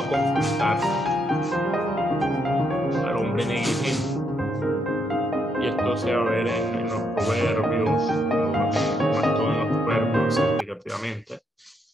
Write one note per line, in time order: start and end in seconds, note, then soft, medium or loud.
0.00 0.14 G5 medium
0.14 0.31 C#3 medium
0.14 0.34 F5 medium
0.36 0.53 D#3 medium
0.36 0.57 G5 medium
0.60 0.77 F3 medium
0.60 0.81 G#5 medium
0.82 1.00 G3 soft
0.82 1.03 A#5 medium
1.06 1.23 F3 medium
1.06 1.27 G#5 medium
1.29 1.47 D#3 medium
1.29 1.43 G5 medium
1.52 1.64 F3 medium
1.52 1.73 C5 medium
1.65 1.75 G3 soft
1.74 1.86 G#3 soft
1.74 1.96 D#5 medium
1.87 1.98 G3 soft
1.97 2.10 F3 medium
1.97 2.22 F5 medium
2.10 2.22 D#3 soft
2.21 2.34 C#3 soft
2.21 2.36 G5 medium
2.34 2.46 C3 soft
2.45 2.58 C#3 soft
2.45 2.60 F5 medium
2.59 2.71 D#3 soft
2.70 2.82 F3 soft
2.70 2.92 C#5 medium
2.83 2.95 C#3 soft
2.95 3.07 D#3 soft
2.95 3.68 C5 medium
3.08 3.19 F3 soft
3.19 3.31 G3 soft
3.32 3.43 G#3 soft
3.44 3.55 G3 soft
3.56 3.67 F3 soft
3.67 3.79 D#3 soft
3.80 3.91 C#3 soft
3.91 4.03 C3 soft
4.04 4.15 C#3 soft
4.16 4.28 D#3 soft
4.28 4.39 C#3 soft
4.39 4.63 G#2 soft
4.39 4.60 C5 medium
4.62 4.80 G#3 soft
4.62 4.80 C4 soft
4.62 4.80 D#4 soft
4.62 4.76 A#4 medium
4.86 5.04 G#3 soft
4.86 5.04 C4 soft
4.86 5.05 D#4 soft
4.86 5.10 C5 medium
5.10 5.27 G#3 soft
5.10 5.28 C4 soft
5.10 5.28 D#4 soft
5.10 5.24 F5 medium
5.33 5.51 G#3 soft
5.33 5.51 C4 soft
5.33 5.51 D#4 soft
5.33 5.56 D#5 medium
5.55 5.73 G#3 soft
5.55 5.73 C4 soft
5.55 5.74 D#4 soft
5.55 5.79 C5 medium
5.79 6.02 G#2 soft
5.79 6.02 D#5 medium
6.02 6.19 F3 soft
6.02 6.20 A#3 soft
6.02 6.20 F4 soft
6.02 6.26 C#5 soft
6.26 6.44 F3 soft
6.26 6.44 A#3 soft
6.26 6.44 F4 soft
6.26 6.47 C5 medium
6.49 6.67 F3 soft
6.49 6.67 A#3 soft
6.49 6.67 F4 soft
6.49 7.19 C#5 medium
6.74 6.90 F3 soft
6.74 6.90 A#3 soft
6.74 6.90 F4 soft
6.96 7.13 F3 soft
6.96 7.13 A#3 soft
6.96 7.13 F4 soft
7.17 7.41 G2 soft
7.17 7.32 D#5 medium
7.41 7.59 D#3 soft
7.41 7.59 A#3 soft
7.41 7.59 A#4 soft
7.41 7.62 C#5 medium
7.63 7.81 D#3 soft
7.63 7.81 A#3 soft
7.63 7.82 A#4 soft
7.63 7.85 D#5 medium
7.86 8.04 D#3 soft
7.86 8.04 A#3 soft
7.86 8.05 A#4 soft
7.86 8.08 G#5 medium
8.09 8.26 D#3 soft
8.09 8.27 A#3 soft
8.09 8.27 A#4 soft
8.09 8.30 G5 medium
8.31 8.49 D#3 soft
8.31 8.49 A#3 soft
8.31 8.50 A#4 soft
8.31 8.53 D#5 medium
8.54 8.78 G#2 soft
8.54 8.78 F5 medium
8.76 8.95 D#3 soft
8.76 8.94 C4 soft
8.76 8.95 G#4 soft
8.76 9.00 D#5 medium
9.00 9.17 D#3 soft
9.00 9.18 C4 soft
9.00 9.18 G#4 soft
9.00 9.23 C#5 medium
9.23 9.41 D#3 soft
9.23 9.41 C4 soft
9.23 9.41 G#4 soft
9.23 9.91 D#5 medium
9.47 9.63 D#3 soft
9.47 9.63 C4 soft
9.47 9.64 G#4 soft
9.70 9.86 D#3 soft
9.70 9.86 C4 soft
9.70 9.86 G#4 soft
9.91 10.13 A#2 medium
9.91 10.14 C#5 medium
10.14 10.31 D#3 soft
10.14 10.32 A#3 soft
10.14 10.32 G4 soft
10.14 10.37 C5 medium
10.36 10.54 D#3 soft
10.36 10.54 A#3 soft
10.36 10.54 G4 soft
10.36 10.57 C#5 medium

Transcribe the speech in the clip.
a confrontar al hombre negligente. Y esto se va a ver en, en los proverbios, en más que todo en los proverbios significativamente,